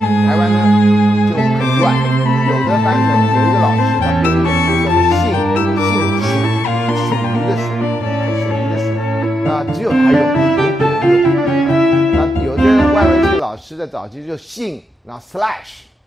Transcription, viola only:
X:1
M:3/4
L:1/16
Q:1/4=135
K:C
V:1 name="Viola"
^G,12 | A,2 C2 A,2 C2 A,2 C2 | A,2 C2 A,2 C2 A,2 C2 | [K:Dm] ^C2 E2 C2 E2 F2 D2 |
D2 E2 D2 E2 ^C2 E2 | B,2 D2 B,2 D2 B,2 D2 | ^C2 E2 C2 E2 C2 E2 | z4 C2 D2 E2 G2 |
A2 F2 E D ^C2 E4 | z4 C2 D2 E2 G2 |]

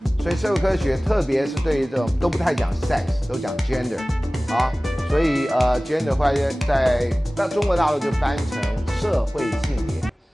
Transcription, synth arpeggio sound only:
X:1
M:4/4
L:1/16
Q:"Swing 16ths" 1/4=119
K:Ephr
V:1 name="Synth arpeggio sound"
z D z C d z c z d z D D z C z C | z D z B, d z B z d z E d z E z A, | z D z B, d z B z d z E d z E z A, | z D z B, d z B z d z E d z E z A, |
z D z B, d z B z d z E d z E z A, |]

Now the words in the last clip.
所以社会科学特别是对于这种都不太讲 sex，都讲 gender，啊，所以呃 gender 后来在大中国大陆就翻成社会性别，